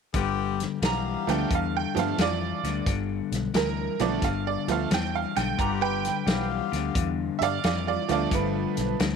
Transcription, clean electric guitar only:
0, 0, Header, 1, 2, 480
1, 0, Start_track
1, 0, Tempo, 681044
1, 98, Time_signature, 4, 2, 24, 8
1, 6454, End_track
2, 0, Start_track
2, 0, Title_t, "Clean electric guitar"
2, 0, Program_c, 0, 27
2, 101, Note_on_c, 0, 43, 76
2, 104, Note_on_c, 0, 50, 81
2, 549, Note_off_c, 0, 43, 0
2, 550, Note_off_c, 0, 50, 0
2, 582, Note_on_c, 0, 43, 85
2, 585, Note_on_c, 0, 52, 100
2, 870, Note_off_c, 0, 43, 0
2, 871, Note_off_c, 0, 52, 0
2, 906, Note_on_c, 0, 43, 72
2, 909, Note_on_c, 0, 50, 75
2, 1046, Note_off_c, 0, 43, 0
2, 1048, Note_off_c, 0, 50, 0
2, 1062, Note_on_c, 0, 43, 79
2, 1066, Note_on_c, 0, 50, 87
2, 1509, Note_off_c, 0, 43, 0
2, 1511, Note_off_c, 0, 50, 0
2, 1542, Note_on_c, 0, 43, 79
2, 1548, Note_on_c, 0, 52, 99
2, 1830, Note_off_c, 0, 43, 0
2, 1833, Note_off_c, 0, 52, 0
2, 1860, Note_on_c, 0, 43, 78
2, 1864, Note_on_c, 0, 50, 89
2, 2004, Note_off_c, 0, 43, 0
2, 2006, Note_off_c, 0, 50, 0
2, 2017, Note_on_c, 0, 43, 82
2, 2020, Note_on_c, 0, 50, 87
2, 2468, Note_off_c, 0, 43, 0
2, 2469, Note_off_c, 0, 50, 0
2, 2496, Note_on_c, 0, 43, 88
2, 2500, Note_on_c, 0, 52, 101
2, 2788, Note_off_c, 0, 43, 0
2, 2790, Note_off_c, 0, 52, 0
2, 2816, Note_on_c, 0, 43, 75
2, 2821, Note_on_c, 0, 50, 78
2, 2962, Note_off_c, 0, 43, 0
2, 2965, Note_off_c, 0, 50, 0
2, 2976, Note_on_c, 0, 43, 84
2, 2979, Note_on_c, 0, 50, 93
2, 3427, Note_off_c, 0, 43, 0
2, 3428, Note_off_c, 0, 50, 0
2, 3459, Note_on_c, 0, 43, 82
2, 3462, Note_on_c, 0, 52, 94
2, 3749, Note_off_c, 0, 43, 0
2, 3750, Note_off_c, 0, 52, 0
2, 3776, Note_on_c, 0, 43, 74
2, 3781, Note_on_c, 0, 50, 76
2, 3922, Note_off_c, 0, 43, 0
2, 3924, Note_off_c, 0, 50, 0
2, 3935, Note_on_c, 0, 43, 81
2, 3937, Note_on_c, 0, 50, 84
2, 4386, Note_off_c, 0, 43, 0
2, 4387, Note_off_c, 0, 50, 0
2, 4417, Note_on_c, 0, 43, 95
2, 4420, Note_on_c, 0, 52, 97
2, 4707, Note_off_c, 0, 43, 0
2, 4709, Note_off_c, 0, 52, 0
2, 4735, Note_on_c, 0, 43, 74
2, 4738, Note_on_c, 0, 50, 81
2, 4881, Note_off_c, 0, 43, 0
2, 4883, Note_off_c, 0, 50, 0
2, 4896, Note_on_c, 0, 43, 85
2, 4900, Note_on_c, 0, 50, 92
2, 5346, Note_off_c, 0, 43, 0
2, 5348, Note_off_c, 0, 50, 0
2, 5382, Note_on_c, 0, 43, 83
2, 5383, Note_on_c, 0, 52, 98
2, 5669, Note_off_c, 0, 43, 0
2, 5670, Note_off_c, 0, 52, 0
2, 5707, Note_on_c, 0, 43, 79
2, 5710, Note_on_c, 0, 50, 74
2, 5846, Note_off_c, 0, 43, 0
2, 5848, Note_off_c, 0, 50, 0
2, 5862, Note_on_c, 0, 43, 78
2, 5865, Note_on_c, 0, 50, 92
2, 6307, Note_off_c, 0, 43, 0
2, 6309, Note_off_c, 0, 50, 0
2, 6341, Note_on_c, 0, 43, 92
2, 6344, Note_on_c, 0, 52, 90
2, 6454, Note_off_c, 0, 43, 0
2, 6454, Note_off_c, 0, 52, 0
2, 6454, End_track
0, 0, End_of_file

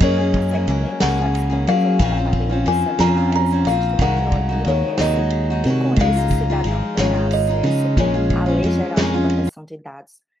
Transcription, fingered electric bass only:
0, 0, Header, 1, 2, 480
1, 0, Start_track
1, 0, Key_signature, -5, "minor"
1, 0, Tempo, 662983
1, 19, Time_signature, 6, 3, 24, 8
1, 6873, End_track
2, 0, Start_track
2, 0, Title_t, "Fingered electric bass"
2, 0, Program_c, 0, 33
2, 6, Note_on_c, 0, 42, 99
2, 468, Note_off_c, 0, 42, 0
2, 491, Note_on_c, 0, 37, 98
2, 609, Note_off_c, 0, 37, 0
2, 743, Note_on_c, 0, 37, 88
2, 1197, Note_off_c, 0, 37, 0
2, 1214, Note_on_c, 0, 54, 90
2, 1438, Note_off_c, 0, 54, 0
2, 1442, Note_on_c, 0, 34, 92
2, 1906, Note_off_c, 0, 34, 0
2, 1933, Note_on_c, 0, 41, 102
2, 2049, Note_off_c, 0, 41, 0
2, 2169, Note_on_c, 0, 41, 94
2, 2629, Note_off_c, 0, 41, 0
2, 2646, Note_on_c, 0, 34, 90
2, 2879, Note_off_c, 0, 34, 0
2, 2893, Note_on_c, 0, 36, 102
2, 3351, Note_off_c, 0, 36, 0
2, 3376, Note_on_c, 0, 39, 105
2, 3491, Note_off_c, 0, 39, 0
2, 3616, Note_on_c, 0, 39, 92
2, 4072, Note_off_c, 0, 39, 0
2, 4094, Note_on_c, 0, 48, 96
2, 4316, Note_off_c, 0, 48, 0
2, 4320, Note_on_c, 0, 37, 103
2, 4784, Note_off_c, 0, 37, 0
2, 4814, Note_on_c, 0, 32, 97
2, 4929, Note_off_c, 0, 32, 0
2, 5055, Note_on_c, 0, 32, 97
2, 5512, Note_off_c, 0, 32, 0
2, 5528, Note_on_c, 0, 49, 98
2, 5760, Note_off_c, 0, 49, 0
2, 5767, Note_on_c, 0, 34, 97
2, 6228, Note_off_c, 0, 34, 0
2, 6256, Note_on_c, 0, 41, 94
2, 6371, Note_off_c, 0, 41, 0
2, 6500, Note_on_c, 0, 41, 94
2, 6873, Note_off_c, 0, 41, 0
2, 6873, End_track
0, 0, End_of_file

